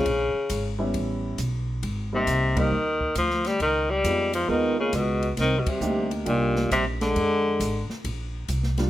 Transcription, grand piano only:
0.79 1.36 G3 medium
0.79 1.36 B3 medium
0.79 1.36 C#4 medium
0.79 1.36 E4 medium
2.13 2.54 G3 medium
2.13 2.54 A#3 medium
2.13 2.54 C4 soft
2.13 2.55 D#4 medium
2.56 2.70 G3 medium
2.56 2.70 A#3 medium
2.56 2.71 C4 medium
2.56 2.71 D#4 medium
4.05 4.46 G#3 soft
4.05 4.47 B3 soft
4.05 4.47 D#4 soft
4.05 4.48 F4 medium
4.48 5.17 G#3 medium
4.48 5.17 B3 soft
4.48 5.17 D#4 medium
4.48 5.17 F4 medium
5.81 6.24 A#3 medium
5.81 6.24 D4 medium
5.81 6.25 D#4 medium
5.81 6.25 G4 medium
6.25 6.94 A#3 medium
6.25 6.94 D4 medium
6.25 6.95 D#4 medium
6.25 6.95 G4 medium
8.78 8.90 G3 medium
8.78 8.90 A#3 medium
8.78 8.90 D4 medium
8.78 8.90 F4 medium

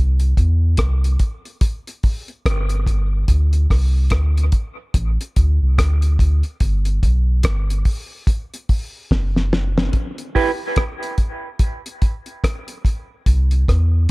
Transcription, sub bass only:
0.00 0.34 C2 loud
0.38 0.76 E2 loud
0.79 1.17 C2 loud
2.46 3.25 G1 medium
3.29 3.67 D2 loud
3.71 4.09 C2 medium
4.12 4.50 D2 medium
4.95 5.18 A1 loud
5.37 5.60 D2 loud
5.62 5.77 C2 medium
5.79 6.17 D2 loud
6.20 6.43 D2 loud
6.61 7.00 G1 loud
7.04 7.42 B1 medium
7.45 7.83 G1 loud
9.11 9.90 F#1 medium
13.27 13.65 C2 loud
13.69 14.07 E2 medium

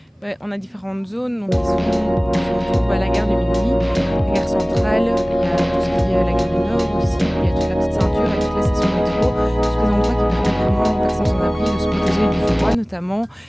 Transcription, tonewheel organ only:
1.48 3.90 F#3 medium
1.48 3.91 A#3 medium
1.54 3.93 C#4 medium
1.54 3.94 F4 medium
3.93 4.70 F#3 medium
3.93 4.73 A#3 medium
3.93 4.73 C#4 medium
3.98 4.74 D#4 medium
4.71 7.13 F#3 medium
4.71 7.15 A#3 medium
4.77 7.16 C#4 medium
4.77 7.18 F4 medium
7.18 7.96 F#3 medium
7.18 7.97 A#3 medium
7.18 7.98 C#4 medium
7.23 7.99 D#4 medium
7.96 10.38 G#3 medium
7.96 10.39 B3 medium
8.03 10.41 D#4 medium
8.03 10.43 G#4 medium
10.41 11.19 G#3 medium
10.41 11.21 B3 medium
10.41 11.22 D#4 medium
10.46 11.22 F#4 medium
11.20 12.75 G#3 medium
11.20 12.75 B3 medium
11.26 12.75 D#4 medium
11.26 12.75 G#4 medium

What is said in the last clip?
On a différentes zones, donc qui sont surtout bah, la gare du Midi, la gare centrale, il y a tout ce qui est la gare du Nord aussi, puis il y a toute la petite ceinture avec toutes les stations de métro. Ce sont des endroits qui permettent vraiment aux personnes sans abri de se protéger du froid notamment,